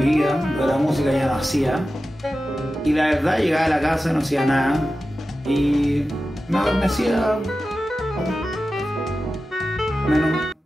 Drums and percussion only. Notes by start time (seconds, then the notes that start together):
0.02 ride
0.13 ride
0.30 ride
0.40 hi-hat pedal
0.68 ride
0.78 snare
0.87 snare
0.95 hi-hat pedal, ride
1.11 ride
1.22 ride
1.32 snare
1.41 snare
1.49 hi-hat pedal, ride
1.65 ride
1.77 ride
1.86 snare
1.95 snare
2.04 hi-hat pedal, ride
2.19 ride
2.57 hi-hat pedal, ride
2.74 ride
2.85 ride
3.12 hi-hat pedal, ride
3.39 ride
3.55 snare
3.66 snare, hi-hat pedal, ride
3.82 kick, ride
3.93 ride
4.20 hi-hat pedal, ride
4.36 ride
4.48 ride
4.75 hi-hat pedal, ride
5.01 ride
5.18 snare
5.29 hi-hat pedal, ride
5.45 ride
5.56 ride
5.72 snare
5.83 hi-hat pedal, ride
6.09 ride
6.37 hi-hat pedal, ride
6.52 ride
6.64 ride
6.90 snare, hi-hat pedal
7.07 snare
7.17 kick, crash
7.44 hi-hat pedal, ride
7.59 snare, ride
7.71 ride
7.87 ride
7.98 hi-hat pedal, ride
8.25 snare, ride
8.42 kick
8.53 hi-hat pedal, ride
8.68 ride
8.79 ride
9.06 hi-hat pedal, ride
9.34 ride
9.60 hi-hat pedal, ride
9.77 kick
9.88 ride
10.15 hi-hat pedal, ride
10.42 ride